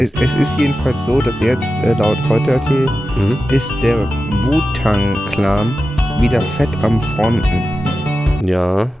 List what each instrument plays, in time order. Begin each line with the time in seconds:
0.15 clean electric guitar D2 F#4, picked electric bass D2
0.27 picked electric bass D3
0.37 clean electric guitar G3
0.47 picked electric bass F#2, clean electric guitar A3
0.58 clean electric guitar C#4 A4
0.79 picked electric bass D2, clean electric guitar D3 F#4
0.88 picked electric bass F#2
0.99 clean electric guitar F#4
1.10 picked electric bass A1
1.20 clean electric guitar A2 A4
1.40 picked electric bass F#2, clean electric guitar B4
1.62 clean electric guitar D2 F#4
1.85 clean electric guitar A3
2.03 clean electric guitar C#4 A4
2.24 picked electric bass D3, clean electric guitar D3 F#4
2.47 clean electric guitar D2
2.56 picked electric bass D2
2.66 clean electric guitar E2 A4, picked electric bass D3
2.87 picked electric bass A1, clean electric guitar F#2 B4
3.08 picked electric bass G1, clean electric guitar G2 D4 G4
3.18 picked electric bass G2, clean electric guitar E4
3.30 clean electric guitar B3
3.40 picked electric bass B1
3.49 clean electric guitar D4 B4
3.70 picked electric bass G1, clean electric guitar D3 G4
3.81 picked electric bass B1
3.90 clean electric guitar D4
4.01 picked electric bass D2, clean electric guitar E4
4.10 clean electric guitar D3 A4
4.32 picked electric bass B1, clean electric guitar B4
4.52 clean electric guitar G2 D4 G4
4.63 clean electric guitar E4
4.74 clean electric guitar B3
4.94 clean electric guitar D4 B4
5.14 picked electric bass G2, clean electric guitar D3 G4
5.36 clean electric guitar E4
5.47 picked electric bass G1
5.57 picked electric bass G2, clean electric guitar D3 A4
5.78 picked electric bass C#2, clean electric guitar B4
5.97 picked electric bass D2, clean electric guitar D2 F#4, kick, closed hi-hat
6.10 picked electric bass D3
6.19 clean electric guitar A3, kick, closed hi-hat
6.29 picked electric bass F#2
6.39 clean electric guitar C#4 A4, snare, closed hi-hat
6.59 picked electric bass D2, clean electric guitar D3 F#4, snare, closed hi-hat
6.71 picked electric bass F#2
6.80 clean electric guitar F#4, closed hi-hat
6.91 picked electric bass A1
7.00 clean electric guitar A2 A4, closed hi-hat
7.23 picked electric bass F#2, clean electric guitar B4, closed hi-hat
7.42 clean electric guitar D2 F#4, kick, closed hi-hat
7.65 clean electric guitar A3, closed hi-hat
7.85 clean electric guitar C#4 A4, snare, closed hi-hat
8.06 clean electric guitar D3 F#4, picked electric bass D3, closed hi-hat
8.26 clean electric guitar F#4, kick, closed hi-hat
8.38 picked electric bass D2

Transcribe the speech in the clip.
Es, es, ist jedenfalls so, dass jetzt äh, laut heute.at Mhm. ist der Wu-Tang-Clan wieder fett am Fronten. Ja,